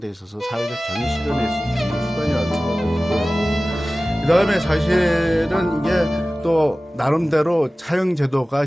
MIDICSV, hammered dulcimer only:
0, 0, Header, 1, 2, 480
1, 0, Start_track
1, 0, Tempo, 606061
1, 798, Time_signature, 2, 2, 24, 8
1, 6730, End_track
2, 0, Start_track
2, 0, Title_t, "Hammered dulcimer"
2, 0, Program_c, 0, 15
2, 1023, Note_on_c, 0, 57, 51
2, 1033, Note_on_c, 0, 62, 49
2, 1036, Note_on_c, 0, 65, 52
2, 1150, Note_off_c, 0, 57, 0
2, 1155, Note_off_c, 0, 62, 0
2, 1156, Note_off_c, 0, 65, 0
2, 1500, Note_on_c, 0, 57, 61
2, 1507, Note_on_c, 0, 62, 57
2, 1514, Note_on_c, 0, 65, 65
2, 1627, Note_off_c, 0, 57, 0
2, 1631, Note_off_c, 0, 62, 0
2, 1634, Note_off_c, 0, 65, 0
2, 1977, Note_on_c, 0, 56, 44
2, 1984, Note_on_c, 0, 59, 42
2, 1990, Note_on_c, 0, 64, 55
2, 2108, Note_off_c, 0, 59, 0
2, 2111, Note_off_c, 0, 64, 0
2, 2442, Note_off_c, 0, 56, 0
2, 2451, Note_on_c, 0, 56, 64
2, 2461, Note_on_c, 0, 59, 51
2, 2469, Note_on_c, 0, 64, 70
2, 2586, Note_off_c, 0, 59, 0
2, 2590, Note_off_c, 0, 64, 0
2, 2751, Note_off_c, 0, 56, 0
2, 2936, Note_on_c, 0, 57, 52
2, 2945, Note_on_c, 0, 62, 46
2, 2951, Note_on_c, 0, 65, 52
2, 3063, Note_off_c, 0, 57, 0
2, 3067, Note_off_c, 0, 62, 0
2, 3070, Note_off_c, 0, 65, 0
2, 3414, Note_on_c, 0, 57, 66
2, 3419, Note_on_c, 0, 62, 55
2, 3427, Note_on_c, 0, 65, 71
2, 3542, Note_off_c, 0, 57, 0
2, 3544, Note_off_c, 0, 62, 0
2, 3548, Note_off_c, 0, 65, 0
2, 3892, Note_on_c, 0, 57, 55
2, 3902, Note_on_c, 0, 62, 46
2, 3903, Note_on_c, 0, 65, 61
2, 4021, Note_off_c, 0, 57, 0
2, 4026, Note_off_c, 0, 62, 0
2, 4026, Note_off_c, 0, 65, 0
2, 4377, Note_on_c, 0, 57, 70
2, 4386, Note_on_c, 0, 62, 67
2, 4394, Note_on_c, 0, 65, 73
2, 4503, Note_off_c, 0, 57, 0
2, 4508, Note_off_c, 0, 62, 0
2, 4512, Note_off_c, 0, 65, 0
2, 4627, Note_on_c, 0, 57, 55
2, 4628, Note_on_c, 0, 62, 50
2, 4632, Note_on_c, 0, 65, 64
2, 4852, Note_off_c, 0, 57, 0
2, 4852, Note_off_c, 0, 62, 0
2, 4855, Note_off_c, 0, 65, 0
2, 6730, End_track
0, 0, End_of_file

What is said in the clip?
데 있어서 사회적 정의 실현에 있어서 중요한 수단이라는 생각도 들고요. 그 다음에 사실은 이게 또 나름대로 사형 제도가